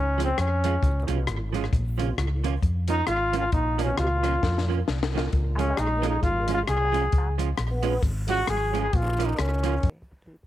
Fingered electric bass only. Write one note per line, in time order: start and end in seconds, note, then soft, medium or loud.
0.00 0.31 C#2 loud
0.38 0.76 F2 loud
0.83 1.05 C#2 loud
1.09 1.25 C2 medium
1.28 1.66 G#1 medium
1.73 2.11 A#1 loud
2.18 2.56 C#2 medium
2.63 3.01 F2 loud
3.08 3.46 G#1 loud
3.53 3.91 A#1 loud
3.98 4.36 C#2 loud
4.43 4.81 F2 loud
4.88 5.26 C2 medium
5.33 5.71 C#2 loud
5.79 6.17 A#1 loud
6.23 6.61 G#1 medium
6.69 7.07 C2 medium
7.13 7.51 C#2 loud
7.59 7.97 A#1 loud
8.03 8.41 G#1 loud
8.48 8.87 G#1 medium
8.94 9.32 A#1 loud
9.39 9.77 C#2 loud
9.84 9.90 F2 loud